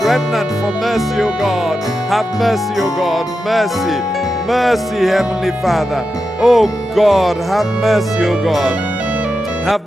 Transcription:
Already playing: F#4
0.00 D3 A3 F#4 A4
0.04 D3 D5
0.49 G#2
0.74 E5
0.95 D2 F#5
1.40 G#2
1.64 E5
1.81 B3 D4 G#4
1.86 B2 F#5
2.33 G#2
2.57 G#5
2.75 B3 C#4 F4
2.79 C#3 F4 A5
3.27 F3
3.51 G#5
3.71 A3 C#4 F#4
3.75 F#2 F#4 G#5
4.23 E2
4.71 D2 F#4 F#5
5.19 C2
5.43 G#4
5.66 C#2 A4
6.14 E2
6.39 G#4
6.62 D2 A4
7.11 E2
7.59 A2 A4 C#5
8.07 G#2 E5
8.31 D5
8.54 F#2 A3 C#4 E4 C#5 E5
8.77 F#5
9.00 D2 E5
9.24 D5
9.47 E2 E5

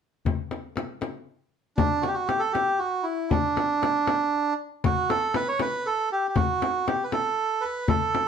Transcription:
0.25 tombak dum, frame drum
0.51 tombak tek, frame drum
0.63 tombak ka
0.76 tombak tek, frame drum
1.01 tombak tek, frame drum
1.77 D4, tombak dum, frame drum
2.02 F#4, tombak tek, frame drum
2.07 G4
2.14 F#4
2.27 G4, tombak tek, frame drum
2.39 A4
2.52 G4, tombak tek, frame drum
2.79 F#4, tombak ka
3.03 E4
3.30 D4, tombak dum, frame drum
3.57 tombak tek, frame drum
3.82 tombak tek, frame drum
4.07 tombak tek, frame drum
4.34 tombak ka
4.84 F#4, frame drum, tombak dum
5.10 A4, tombak tek, frame drum
5.34 B4, tombak tek, frame drum
5.48 C#5
5.59 B4, tombak tek, frame drum
5.86 A4, tombak ka
6.12 G4
6.29 G4
6.36 F#4, frame drum, tombak dum
6.62 tombak tek, frame drum
6.87 G4, tombak tek, frame drum
7.04 B4
7.12 A4, tombak tek, frame drum
7.61 B4, tombak ka
7.88 A4, tombak dum, frame drum
8.15 tombak tek, frame drum

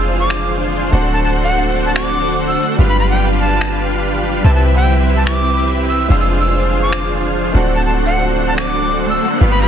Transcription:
Already playing: F1 D3 F3 G#3 C4 D4 F4 G#4 C5 F5
0.20 D6
0.30 finger snap
0.91 D1 F#3 A3 C4 D4 F#4 A4 C5 F#5
0.95 C5
1.13 A5
1.23 A5
1.44 F#5
1.86 A5
1.95 D6, finger snap
2.48 E6
2.77 G1 F3 G3 B3 D4 F4 G4 B4 F5
2.81 B4
2.89 B5
2.99 B5
3.09 G5
3.40 A5
3.61 finger snap
4.42 C2 C3 E3 G3 C4 E4 G4 B4 E5 A5
4.46 B4
4.55 A5
4.76 G5
5.17 A5
5.27 D6, finger snap
5.89 E6
6.08 F1 D3 F3 G#3 C4 D4 F4 G#4 C5 F5 E6
6.12 C5
6.20 E6
6.41 E6
6.82 D6
6.93 finger snap
7.52 D1 F#3 A3 C4 D4 F#4 A4 C5 F#5
7.75 A5, riser
7.86 A5
8.06 F#5
8.48 A5
8.58 D6, finger snap
9.10 E6
9.39 G1 G3 B3 D4 F4 G4 B4 F5
9.51 B5
9.61 B5

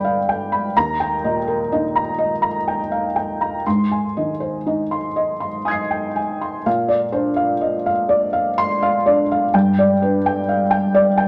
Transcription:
Already playing: G2 D3 D4 B4 D5 G5 B5
0.04 F5
0.29 G5
0.52 B5
0.77 D#2 A#5
1.00 G5
1.24 A#2 D#5
1.48 A#4
1.72 D#4 D#5
1.96 A#5
2.18 D#5
2.42 A#5
2.68 G5
2.92 F5
3.16 G5
3.41 A#5
3.67 G#2 C6
3.91 G#5
4.17 D#3 D#5
4.40 C5
4.66 D#4 D#5
4.91 C6
5.16 D#5
5.40 C6
5.65 G#5 D#6 G#6
5.71 C7
5.91 G5
6.16 G#5
6.41 C6
6.66 A#2 F5
6.88 D5
7.12 D4 C5
7.36 F5
7.61 D#5
7.86 F5
8.09 D5
8.33 F5
8.58 C6
8.82 F5
9.06 D4 D5
9.32 F5
9.54 G2 G5
9.79 D5
10.02 D4 B4
10.26 G5
10.49 F5
10.71 G5
10.95 D5
11.18 G5

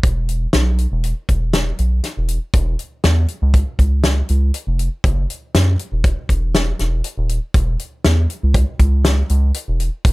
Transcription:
0.03 E1, kick, closed hi-hat
0.29 closed hi-hat
0.53 B1, snare, closed hi-hat
0.78 closed hi-hat
0.92 E1
1.04 closed hi-hat
1.29 E1, kick, closed hi-hat
1.53 snare, closed hi-hat
1.79 B1, closed hi-hat
2.04 snare, closed hi-hat
2.17 E1
2.28 closed hi-hat
2.54 E1, kick, closed hi-hat
2.79 closed hi-hat
3.04 E2, snare, closed hi-hat
3.28 closed hi-hat
3.42 C#2
3.54 kick, closed hi-hat
3.79 C#2, kick, closed hi-hat
4.04 snare, closed hi-hat
4.29 C#2, closed hi-hat
4.54 closed hi-hat
4.67 F1
4.79 closed hi-hat
5.04 F#1, kick, closed hi-hat
5.30 closed hi-hat
5.55 F#2, snare, closed hi-hat
5.79 closed hi-hat
5.92 E1
6.04 kick, closed hi-hat
6.29 E1, kick, closed hi-hat
6.55 snare, closed hi-hat
6.79 E1, snare, closed hi-hat
7.04 closed hi-hat
7.18 D#1
7.29 closed hi-hat
7.54 E1, kick, closed hi-hat
7.79 closed hi-hat
8.04 E2, snare, closed hi-hat
8.30 closed hi-hat
8.43 C#2
8.54 kick, closed hi-hat
8.79 C#2, kick, closed hi-hat
9.05 snare, closed hi-hat
9.29 C#2, closed hi-hat
9.54 closed hi-hat
9.68 E1
9.80 closed hi-hat
10.05 E1, kick, closed hi-hat

